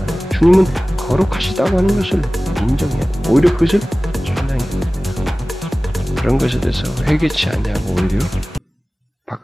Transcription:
Already playing: ambient pad F#3 F#4
0.08 acid bass E3, cross-stick, open hi-hat, ride, shaker
0.20 closed hi-hat, shaker
0.31 acid bass F#2, kick, closed hi-hat, ride, shaker
0.43 acid bass F#2, cross-stick, closed hi-hat
0.53 detuned saw bass F#1, kick, cross-stick, open hi-hat, ride, shaker
0.65 detuned saw bass F#1, acid bass B2, open hi-hat, shaker
0.76 kick, clap, closed hi-hat, ride, shaker
0.88 detuned saw bass F#1, acid bass E3, closed hi-hat, shaker
0.99 open hi-hat, ride, shaker
1.11 detuned saw bass F#1, acid bass F#2, closed hi-hat, shaker
1.21 acid bass F#2, kick, closed hi-hat, ride, shaker
1.33 detuned saw bass F#1, closed hi-hat, shaker
1.44 acid bass F#2, open hi-hat, ride, shaker
1.56 closed hi-hat, shaker
1.66 detuned saw bass F#2, acid bass F#3, kick, clap, closed hi-hat, ride, shaker
1.78 acid bass G2, closed hi-hat
1.89 detuned saw bass F#1, acid bass B2, cross-stick, open hi-hat, ride, shaker
2.01 acid bass F#2, closed hi-hat, shaker
2.11 kick, closed hi-hat, ride, shaker
2.23 acid bass B2, cross-stick, closed hi-hat
2.34 detuned saw bass F#1, cross-stick, open hi-hat, ride, shaker
2.46 detuned saw bass F#1, acid bass E3, closed hi-hat, shaker
2.57 kick, clap, closed hi-hat, ride, shaker
2.69 detuned saw bass F#1, acid bass F#2, closed hi-hat, shaker
2.79 acid bass F#2, open hi-hat, ride, shaker
2.91 detuned saw bass F#1, closed hi-hat, shaker
3.02 acid bass B2, kick, closed hi-hat, ride, shaker
3.14 detuned saw bass F#1, closed hi-hat, shaker
3.24 acid bass E3, open hi-hat, ride, shaker
3.36 detuned saw bass F#1, closed hi-hat, shaker
3.47 acid bass F#2, kick, clap, closed hi-hat, ride, shaker
3.59 detuned saw bass F#1, acid bass F#2, closed hi-hat
3.69 cross-stick, open hi-hat, ride, shaker
3.81 acid bass B2, closed hi-hat, shaker
3.92 kick, closed hi-hat, ride, shaker
4.04 acid bass E3, cross-stick, closed hi-hat
4.14 detuned saw bass F#1, kick, cross-stick, open hi-hat, ride, shaker
4.26 detuned saw bass F#1, acid bass F#2, closed hi-hat, shaker
4.37 acid bass F#2, kick, clap, closed hi-hat, ride, shaker
4.49 detuned saw bass F#1, closed hi-hat, shaker
4.59 acid bass B2, open hi-hat, ride, shaker
4.71 detuned saw bass F#1, closed hi-hat, shaker
4.82 acid bass E3, kick, closed hi-hat, ride, shaker
4.94 detuned saw bass F#1, closed hi-hat, shaker
5.05 acid bass F#2, open hi-hat, ride, shaker
5.16 detuned saw bass F#1, acid bass F#2, closed hi-hat, shaker
5.27 kick, clap, closed hi-hat, ride, shaker
5.39 detuned saw bass F#1, acid bass B2, closed hi-hat
5.50 cross-stick, open hi-hat, ride, shaker
5.62 acid bass E3, closed hi-hat, shaker
5.72 kick, closed hi-hat, ride, shaker
5.84 acid bass F#2, cross-stick, closed hi-hat
5.95 detuned saw bass F#1, acid bass F#2, cross-stick, open hi-hat, ride, shaker
6.07 detuned saw bass F#1, closed hi-hat, shaker
6.17 acid bass B2, kick, clap, closed hi-hat, ride, shaker
6.29 detuned saw bass F#1, closed hi-hat, shaker
6.40 acid bass E3, open hi-hat, ride, shaker
6.52 detuned saw bass F#1, closed hi-hat, shaker
6.62 acid bass F#2, kick, closed hi-hat, ride, shaker
6.74 detuned saw bass F#1, acid bass F#2, closed hi-hat, shaker
6.85 open hi-hat, ride, shaker
6.97 detuned saw bass F#1, acid bass B2, closed hi-hat, shaker
7.08 kick, clap, closed hi-hat, ride, shaker
7.20 detuned saw bass F#1, acid bass E3, closed hi-hat
7.30 cross-stick, open hi-hat, ride, shaker
7.42 acid bass F#2, closed hi-hat, shaker
7.53 acid bass F#2, kick, closed hi-hat, ride, shaker
7.65 cross-stick, closed hi-hat
7.75 detuned saw bass F#1, acid bass B2, kick, cross-stick, open hi-hat, ride, shaker
7.87 detuned saw bass F#1, open hi-hat, shaker
7.98 acid bass E3, kick, clap, closed hi-hat, ride, shaker
8.10 detuned saw bass F#1, closed hi-hat, shaker
8.20 acid bass F#2, open hi-hat, ride, shaker
8.32 detuned saw bass F#1, acid bass F#2, closed hi-hat, shaker
8.43 closed hi-hat, ride, shaker

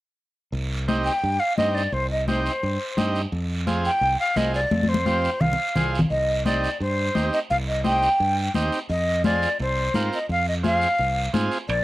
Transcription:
0.52 fingered electric bass C2, high conga, long guiro
0.88 transistor combo organ C4 D#4 G4, high conga, short guiro
1.05 flute G5, short guiro
1.23 fingered electric bass G2, high conga, long guiro
1.40 flute F5
1.57 fingered electric bass G2, transistor combo organ C4 D#4 G4, flute D#5, high conga, short guiro
1.75 flute D5, short guiro
1.92 fingered electric bass C2, flute C5, high conga, long guiro
2.11 flute D#5
2.28 transistor combo organ C4 D#4 G4, flute C5, high conga, short guiro
2.46 short guiro
2.63 fingered electric bass G2, high conga, long guiro
2.97 fingered electric bass G2, transistor combo organ C4 D#4 G4, high conga, short guiro
3.15 short guiro
3.32 fingered electric bass F2, high conga, long guiro
3.67 transistor combo organ C4 F4 G#4, high conga, short guiro
3.85 flute G5, short guiro
4.01 fingered electric bass C2, high conga, long guiro
4.20 flute F5
4.36 fingered electric bass C2, transistor combo organ C4 F4 G#4, flute D#5, high conga, short guiro
4.54 flute D5, short guiro
4.71 fingered electric bass F2, high conga, long guiro
4.83 high conga
4.89 flute C5
4.94 high conga
5.06 transistor combo organ C4 F4 G4, high conga, short guiro
5.24 short guiro
5.41 fingered electric bass C2, flute F5, low conga, long guiro
5.53 low conga
5.76 fingered electric bass C2, transistor combo organ C4 F4 G#4, low conga, short guiro
5.95 short guiro
5.99 low conga
6.10 fingered electric bass C2, flute D#5, high conga, long guiro
6.45 transistor combo organ C4 D#4 G4, flute D5, high conga, short guiro
6.64 short guiro
6.80 fingered electric bass G2, flute C5, high conga, long guiro
7.15 fingered electric bass D#2, transistor combo organ C4 D#4 G4, high conga, short guiro
7.33 flute D#5, short guiro
7.50 fingered electric bass C2, flute F5, high conga, long guiro
7.67 flute D#5
7.84 transistor combo organ C4 D#4 G4, flute G5, high conga, short guiro
8.03 short guiro
8.20 fingered electric bass G2, high conga, long guiro
8.54 fingered electric bass D#2, transistor combo organ C4 D#4 G4, high conga, short guiro
8.72 short guiro
8.89 fingered electric bass F2, flute D#5, high conga, long guiro
9.24 transistor combo organ C4 F4 G#4, flute D5, high conga, short guiro
9.42 short guiro
9.59 fingered electric bass C2, flute C5, high conga, long guiro
9.94 fingered electric bass G#2, transistor combo organ C4 F4 A#4, high conga, short guiro
10.13 flute D#5, short guiro
10.29 fingered electric bass F2, flute F5, high conga, long guiro
10.48 flute D#5
10.63 transistor combo organ C4 F4 G#4, flute F5, high conga, short guiro
10.82 short guiro
10.99 fingered electric bass C2, high conga, long guiro
11.33 fingered electric bass G#2, transistor combo organ C4 F4 G#4, high conga, short guiro
11.52 short guiro
11.69 fingered electric bass A#1, flute D5, high conga, high timbale, long guiro

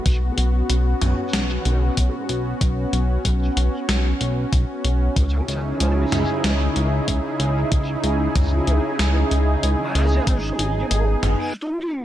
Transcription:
Already playing: analog synth pad B3 F#4
0.06 analog synth bass B1, analog synth pad C#4, kick, closed hi-hat
0.38 analog synth bass B1, closed hi-hat
0.70 analog synth bass B1, closed hi-hat
1.01 analog synth bass B1, closed hi-hat, mid tom
1.33 analog synth bass B1, snare, closed hi-hat
1.65 analog synth bass B1, closed hi-hat
1.97 analog synth bass B1, kick, closed hi-hat
2.29 analog synth bass B1, closed hi-hat
2.61 analog synth bass B1, kick, closed hi-hat
2.93 analog synth bass B1, closed hi-hat
3.25 analog synth bass B1, kick, closed hi-hat
3.57 analog synth bass B1, closed hi-hat
3.89 analog synth bass B1, snare, closed hi-hat
4.21 analog synth bass B1, closed hi-hat
4.53 analog synth bass B1, kick, closed hi-hat
4.84 analog synth bass B1, closed hi-hat
5.16 analog synth bass C#2, analog synth pad C#3 D#4 E4 G#4, kick, closed hi-hat
5.48 analog synth bass C#2, closed hi-hat
5.80 analog synth bass C#2, closed hi-hat
6.12 analog synth bass C#2, closed hi-hat, mid tom
6.44 analog synth bass C#2, snare, closed hi-hat
6.76 analog synth bass C#2, closed hi-hat
7.08 analog synth bass C#2, kick, closed hi-hat
7.40 analog synth bass C#2, closed hi-hat
7.72 analog synth bass C#2, kick, closed hi-hat
8.04 analog synth bass C#2, closed hi-hat
8.36 analog synth bass C#2, kick, closed hi-hat, mid tom
8.67 analog synth bass C#2, closed hi-hat
8.99 analog synth bass C#2, snare, closed hi-hat
9.31 analog synth bass C#2, closed hi-hat
9.63 analog synth bass C#2, closed hi-hat
9.95 analog synth bass C#2, closed hi-hat
10.27 analog synth bass G#1, analog synth pad B3, kick, closed hi-hat
10.59 analog synth bass G#1, closed hi-hat
10.91 analog synth bass G#1, closed hi-hat
11.23 analog synth bass G#1, closed hi-hat, mid tom

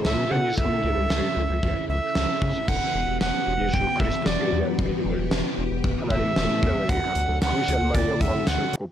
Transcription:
Already playing: string machine C#3 C#4 E4 A4
0.05 analog synth bass C#2, recorder E5, snare
0.31 analog synth bass C#3, recorder F#5
0.58 analog synth bass C#2, recorder E5, kick
0.84 analog synth bass C#2
0.97 analog synth bass C#2
1.10 analog synth bass C#2, snare
1.37 analog synth bass C#2
1.50 analog synth bass C#2
1.63 analog synth bass C#2, kick
1.89 analog synth bass C#2, recorder E5
2.15 analog synth bass C#2, snare
2.42 analog synth bass C#3, kick
2.68 analog synth bass E1, string machine E3 B3 F#4 G4, recorder F#5, kick, crash
2.95 analog synth bass E1
3.08 analog synth bass E1
3.21 analog synth bass E1, recorder F#5, snare
3.47 analog synth bass E1
3.60 analog synth bass E1
3.74 analog synth bass E1, recorder G5, kick
4.00 analog synth bass E1, recorder E5, kick
4.26 analog synth bass E1, recorder D5, snare
4.52 analog synth bass E2
4.79 analog synth bass E1, kick
5.05 analog synth bass E1
5.18 analog synth bass E1
5.31 analog synth bass E1, snare
5.58 analog synth bass E1
5.71 analog synth bass E1
5.84 analog synth bass E1, kick
6.10 analog synth bass E1, recorder E5, kick
6.36 analog synth bass E1, snare
6.63 analog synth bass E2, kick
6.89 analog synth bass D2, string machine D3 D4 F#4 A4, recorder F#5, kick, closed hi-hat
7.15 analog synth bass D2, closed hi-hat
7.29 analog synth bass D2
7.42 analog synth bass D2, recorder F#5, snare, closed hi-hat
7.68 analog synth bass D2, closed hi-hat
7.81 analog synth bass D2
7.94 analog synth bass D2, recorder D5, kick, closed hi-hat
8.21 analog synth bass D2, recorder E5, kick, closed hi-hat
8.47 analog synth bass D2, recorder F#5, snare, closed hi-hat

